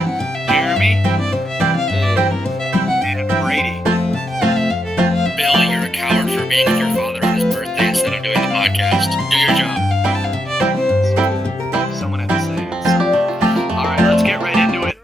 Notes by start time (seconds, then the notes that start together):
Already playing: G2
0.05 C4 E4 F#5
0.19 C3 G5
0.34 E5
0.48 E3 G3 C4 E4 C5 D5 G5
0.63 F5
0.76 G2 E5
1.04 E3 G3 C4 E4 C5 G5
1.19 C4 E4 D5
1.32 C3 C5
1.47 E5
1.60 E3 G3 C4 E4 C5 D5 G5
1.75 C4 E4 F5
1.87 G2 E5
2.02 D5
2.16 E3 G3 C4 E4 C5 G5
2.31 C4 E4 A#4
2.44 C3 C5
2.59 E5
2.73 E3 G3 C4 E4 C5 G5
2.87 C4 E4 F#5
3.01 G2 G5
3.16 C5
3.29 E3 G3 C4 E4 C5 E5 G5
3.44 C4 E4 G5
3.58 F2 C5
3.85 F3 A3 C4 F4 A4 C5 A5
4.13 C3 A5
4.29 G5
4.41 F3 A3 C4 F4 C5 F5 A5
4.56 E5
4.70 F2 F5
4.85 A4
4.97 F3 A3 C4 F4 C5 A5
5.13 F5
5.25 C3 E5
5.40 F5
5.53 F3 A3 C4 F4 C5 D5 A5
5.69 A#4
5.82 F2 A4
5.97 F4
6.09 F3 A3 C4 E4 F4 C5 A5
6.24 C4 F4 G4
6.38 C3 A4
6.53 C5
6.66 F3 A3 C4 F4 C5 D5 A5
6.81 A#4
6.94 F2 C5
7.22 F3 A3 C4 F4 C5 A5
7.36 B4
7.50 C3 C5
7.65 F4
7.78 F3 A3 C4 F4 A4 C5 A5
7.93 C4 F4 C5
8.07 C3 D5
8.22 C5
8.35 E3 G3 C4 E4 C5 D5 G5
8.50 C4 E4 F5
8.63 G2 E5
8.78 F5
8.91 E3 G3 C4 E4 C5 G5
9.05 A#5
9.19 C3 C6
9.33 A#5
9.47 E3 G3 C4 E4 C5 G5 A5
9.62 C4 E4 G#5
9.76 G2 G5
9.91 F5
10.04 E3 G3 C4 E4 C5 G5
10.15 A5
10.24 F5
10.33 C3 E5
10.47 D5
10.60 E3 G3 C4 E4 C5 G5
10.74 C4 E4 C5
10.89 G2
11.03 G4
11.16 E3 G3 C4 E4 A4 C5 G5
11.31 G4
11.44 C3 G4
11.60 A#4
11.72 E3 G3 C4 E4 C5 G5
12.01 G2
12.29 E3 G3 C4 E4 C5 G5
12.57 F2 F3
12.72 C4
12.85 F3 A3 C4 F4 C5 A5
13.00 C4 F4 G4 D5
13.13 C3 A3 C5
13.28 F4
13.41 F3 A3 C4 F4 G4 C5 A5
13.56 C4 F4 A#4
13.69 F2 A3 A4
13.84 C4 A#4
13.97 F3 A3 C4 F4 C5 D5 A5
14.12 A3 C5
14.26 C3 C4 A4
14.40 F4 A#4
14.54 F3 A3 C4 F4 G4 C5 A5
14.69 C4 F4 C#5
14.82 F2 F3 C5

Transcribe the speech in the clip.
Jeremy, Hey, and Brady. Bill, you're a coward for being with your father on his birthday instead of doing the podcast. Do your job. Someone, someone had to say it. So, all right, let's get right into it.